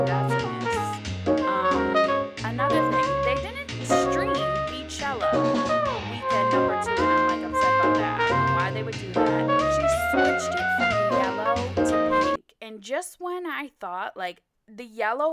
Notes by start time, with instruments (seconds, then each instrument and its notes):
Already playing: upright piano C3 F4 A#4 C#5
0.06 upright bass C3, ride
0.11 trumpet G#4
0.28 trumpet A#4, snare
0.39 upright bass A#2, hi-hat pedal, ride
0.45 trumpet F#4
0.60 snare, ride
0.65 trumpet A#4
0.72 upright bass G#2, ride
0.77 trumpet G#4
0.93 ride
1.05 upright bass F#2, hi-hat pedal, ride
1.26 upright piano A#3 D#4 G#4 C#5, ride
1.37 upright bass F2, ride
1.42 trumpet C5
1.63 trumpet C#5
1.70 upright bass D#2, upright piano G#3 C#4 F#4 C5, hi-hat pedal, ride
1.76 trumpet A#4
1.92 trumpet D#5, muted upright bass stroke
2.03 upright bass G#1, ride
2.08 trumpet C#5
2.24 muted upright bass stroke
2.37 upright bass A#1, hi-hat pedal, ride
2.58 trumpet C#5
2.69 upright bass C2, upright piano A#3 D#4 G#4 C#5, trumpet C5, ride
2.91 trumpet C5, snare
3.03 upright bass C#2, trumpet C#5, hi-hat pedal, ride
3.23 ride
3.35 upright bass D#2, ride
3.68 upright bass A#1, hi-hat pedal, ride
3.80 snare
3.89 upright piano C#4 F#4 C5 F5, trumpet D#5, snare, ride
4.00 upright bass C2, ride
4.06 trumpet C#5
4.22 kick
4.26 trumpet C#5
4.33 upright bass C#2, hi-hat pedal, ride
4.38 trumpet D#5
4.55 ride
4.66 upright bass D#2, ride
4.99 upright bass G#2, hi-hat pedal, ride
5.11 upright bass D#2
5.20 upright bass C#2, trumpet D#5, ride
5.32 upright bass C3, upright piano A#3 D#4 G#4 C#5, snare
5.37 trumpet C#5
5.43 snare
5.53 trumpet C#5, muted upright bass stroke, snare
5.65 upright bass A#2, snare, hi-hat pedal
5.69 trumpet D#5
5.85 kick, crash
5.97 upright bass G#2
6.22 trumpet C5
6.30 upright bass A#2, hi-hat pedal, ride
6.51 upright piano C#4 F#4 C5 D#5, ride
6.63 upright bass F#2
6.69 trumpet G#4
6.84 trumpet A#4, kick
6.96 upright bass F2, upright piano A#3 D#4 G#4 A#4, hi-hat pedal, ride
7.00 trumpet C5
7.17 ride
7.29 upright bass D#2, ride
7.50 trumpet C5, kick
7.61 upright bass G#1, hi-hat pedal, ride
7.83 upright piano A#3 D#4 G#4 C5, ride
7.94 upright bass A#1, ride
7.99 trumpet G#4
8.19 trumpet A#4
8.27 upright bass F#1, upright piano C3 F4 A#4 C5, hi-hat pedal, ride
8.32 trumpet C5
8.47 ride
8.60 upright bass G#1, ride
8.92 upright bass A#1, hi-hat pedal, ride
9.14 upright piano A#3 D#4 G#4 C5, trumpet A4, ride
9.25 upright bass C2, ride
9.30 trumpet A#4
9.48 trumpet C#5
9.58 upright bass C#2, trumpet D#5, hi-hat pedal, ride
9.80 trumpet E5, ride
9.91 upright bass D#2, ride
9.97 trumpet F5
10.13 upright piano C#4 F#4 C5 D#5, trumpet F#5
10.23 upright bass F2, hi-hat pedal, ride
10.29 trumpet F5
10.40 trumpet D#5
10.46 ride
10.51 trumpet F5
10.57 upright bass F#2, trumpet F#5, ride
10.78 trumpet F5, snare
10.89 upright bass A#2, trumpet D#5, hi-hat pedal, ride
11.10 upright piano C4 F4 A#4 C#5, trumpet C5, snare
11.22 upright bass G#2, trumpet A#4, ride
11.46 trumpet C#5
11.54 upright bass F#2, snare, hi-hat pedal, ride
11.76 upright piano A#3 D#4 G#4 C5, kick, ride
11.86 upright bass F2, ride
11.91 trumpet D#5
12.10 trumpet C5
12.19 upright bass D#2, hi-hat pedal, ride
12.23 trumpet C#5